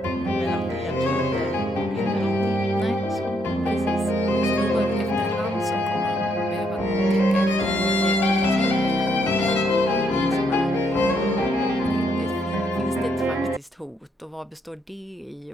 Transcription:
<<
  \new Staff \with { instrumentName = "Violin" } { \time 4/4 \key f \minor \tempo 4 = 143 f'8 g'8 aes'8 bes'8 \tuplet 3/2 { c''8 des''8 c''8 } bes'8 aes'8 | g'8 bes'16 aes'16 g'2~ g'8 r8 | f'8 g'8 aes'8 bes'8 \tuplet 3/2 { c''8 ees''8 des''8 } c''8 bes'8 | aes'8 c''16 bes'16 aes'2~ aes'8 r8 |
bes'4 \tuplet 3/2 { c''8 des''8 ees''8 } f''4. g''8 | \tuplet 3/2 { e''8 f''8 g''8~ } g''4 \tuplet 3/2 { e''8 f''8 e''8 } c''8 aes'8 | f'8 g'8 aes'8 bes'8 \tuplet 3/2 { c''8 des''16 bes'8. g'8 aes'8 g'8 } | f'2.~ f'8 r8 | }
  \new Staff \with { instrumentName = "Grand piano" } { \time 4/4 \key f \minor f,8 <aes c''>8 <f' c''>8 <aes c''>8 c8 <aes c''>8 <f' c''>8 <aes c''>8 | g,8 <bes c''>8 <e' c''>8 <bes c''>8 g8 <bes c''>8 <e' c''>8 <bes c''>8 | f,8 <aes c''>8 <f' c''>8 <aes c''>8 c8 <aes c''>8 <f' c''>8 <aes c''>8 | aes,8 <aes c''>8 <f' c''>8 <aes c''>8 aes,8 <aes c''>8 <f' c''>8 <aes c''>8 |
bes,,8 <g des''>8 <g' des''>8 <g des''>8 bes,,8 <g des''>8 <g' des''>8 <g des''>8 | c,8 <bes c''>8 <e' c''>8 <bes c''>8 g,8 <bes c''>8 <e' c''>8 <bes c''>8 | des,8 <aes c''>8 <f' c''>8 <aes c''>8 bes,,8 <g des''>8 c,8 <bes c''>8 | f,8 <aes c''>8 <f' c''>8 <aes c''>8 c8 <aes c''>8 <f' c''>8 <aes c''>8 | }
  \new Staff \with { instrumentName = "Cello" } { \clef bass \time 4/4 \key f \minor f,8 g,8 aes,8 bes,8 \tuplet 3/2 { c8 des8 c8 } bes,8 aes,8 | g,8 bes,16 aes,16 g,2~ g,8 r8 | aes1 | f1 |
g2 g2 | e2 e4 e4 | f4 f4 g8 aes8 bes4 | aes4 f8 g8 aes8 bes8 \tuplet 3/2 { c'8 des'8 c'8 } | }
>>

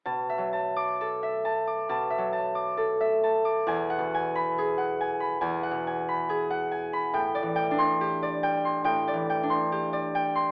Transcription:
<<
  \new Staff \with { instrumentName = "Harp" } { \time 4/4 \key b \dorian \tempo 4 = 69 << { r8. d'''2.~ d'''16 | r8. b''2.~ b''16~ | b''8. c'''2.~ c'''16 | } \\ { a''16 e''16 a''8 a'16 e''16 a''16 d'''16 a''16 e''16 a''16 d'''16 a'16 e''16 a''16 d'''16 | gis''16 fis''16 gis''8 gis'16 fis''16 gis''16 b''16 gis''16 fis''16 gis''16 b''16 gis'16 fis''16 gis''16 b''16 | g''16 d''16 g''8 g'16 d''16 g''16 c'''16 g''16 d''16 g''16 c'''16 g'16 d''16 g''16 c'''16 | } >> }
  \new Staff \with { instrumentName = "Harp" } { \clef bass \time 4/4 \key b \dorian \tuplet 3/2 { b,8 fis4~ } fis4 \tuplet 3/2 { b,8 fis4~ } fis4 | \tuplet 3/2 { e,8 b,4~ } b,4 \tuplet 3/2 { e,8 b,4~ } b,4 | \tuplet 3/2 { a,8 e8 d'8~ } d'4 \tuplet 3/2 { a,8 e8 d'8~ } d'4 | }
>>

